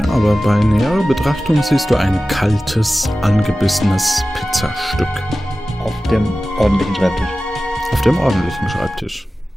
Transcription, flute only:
X:1
M:4/4
L:1/16
Q:"Swing 16ths" 1/4=80
K:Ebdor
V:1 name="Flute"
c'4 b4 g6 z2 | e4 a3 g6- g z2 | d'2 c'2 b2 a b4- b a4 |]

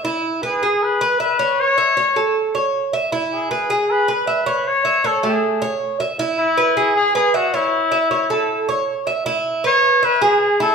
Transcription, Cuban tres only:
X:1
M:4/4
L:1/8
Q:1/4=156
K:E
V:1 name="Cuban tres"
E2 B G2 B e c- | c e c A2 c2 e | E2 B G2 B e c- | c e c A,2 c2 e |
E2 B G2 B e c- | c e c A2 c2 e | E2 B2 e G2 E |]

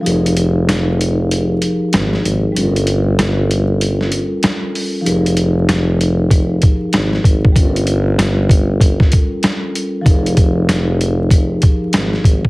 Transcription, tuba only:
X:1
M:4/4
L:1/16
Q:"Swing 16ths" 1/4=96
K:Fm
V:1 name="Tuba" clef=bass
F,,,8- F,,,3 z A,,,2 A,,,2 | G,,,8- G,,,3 z4 z | F,,,8- F,,,3 z A,,,2 A,,,2 | G,,,8- G,,,3 z4 z |
F,,,8- F,,,3 z A,,,2 A,,,2 |]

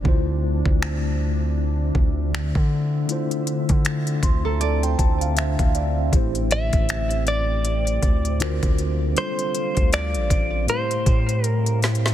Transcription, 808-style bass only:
X:1
M:4/4
L:1/16
Q:"Swing 16ths" 1/4=79
K:Dm
V:1 name="808-style bass" clef=bass
D,,3 D,,6- D,, D,,3 D,3- | D,3 D,3 D,,4 D,,3 D,,3 | A,,,3 A,,,6- A,,, D,,3 D,,3 | z3 D,,2 A,,, A,,,2 z2 A,,6 |]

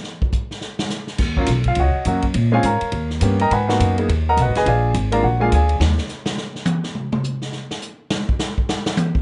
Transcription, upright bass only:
X:1
M:4/4
L:1/8
Q:"Swing" 1/4=208
K:Ebm
V:1 name="Upright bass" clef=bass
z8 | E,,2 C,,2 D,, z G,,2 | B,,2 A,, z E,,2 =G,,2 | A,,2 G,,2 E,,2 (3C,, A,,, G,,, |
B,,,2 A,,,2 B,,,2 =D,,2 | E,, z6 z | z8 | z8 |]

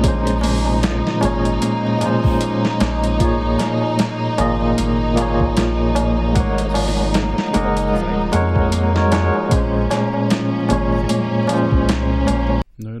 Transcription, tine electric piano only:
X:1
M:4/4
L:1/16
Q:"Swing 16ths" 1/4=76
K:Bbm
V:1 name="Tine electric piano"
[B,,A,Dc]6 [B,,A,Dd]4 [B,,A,Dc]6 | [B,,B,FAd]6 [B,,B,FAe]4 [B,,B,FAd]6 | [A,Bdg]6 [A,Beg]4 [A,Bdg]3 [A,GBd] [A,Bdg]2 | [B,,A,Dc]6 [B,,A,Dd]4 [B,,A,Dc]6 |]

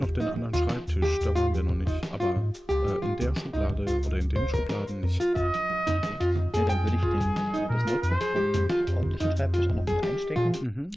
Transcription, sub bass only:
X:1
M:4/4
L:1/16
Q:"Swing 16ths" 1/4=90
K:Fm
V:1 name="Sub bass" clef=bass
E,, z2 E,, z E,,2 E,,4- E,, z2 A,, z | D,, z2 D,, z D,,2 D,,4- D,, z2 F,, z | F,, z2 F,, z F,,2 F,,4- F,, z2 B,, z | F,, z2 F,, z F,,2 F,,4- F,, z2 B,, z |]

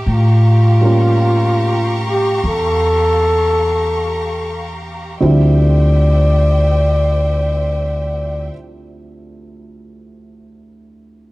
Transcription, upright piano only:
X:1
M:4/4
L:1/8
Q:"Swing" 1/4=39
K:Dm
V:1 name="Upright piano" clef=bass
z [G,B,^CF]6- [G,B,CF] | [D,,D,F,G,CE]8 |]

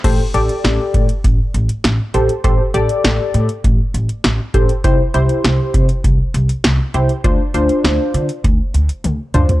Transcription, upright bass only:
X:1
M:4/4
L:1/16
Q:1/4=100
K:Am
V:1 name="Upright bass" clef=bass
A,,, z A,,, z A,,, z A,, z A,,, z A,,, z A,,, z A,,, z | A,,, z A,,, z A,,, z A,, z A,,, z A,,, z A,,, z A,,, z | C,, z C,, z C,, z C, z C,, z C,, z C,, z C,, z | D,, z D,, z D,, z D, z D,, z D,, z D,, z D,, z |]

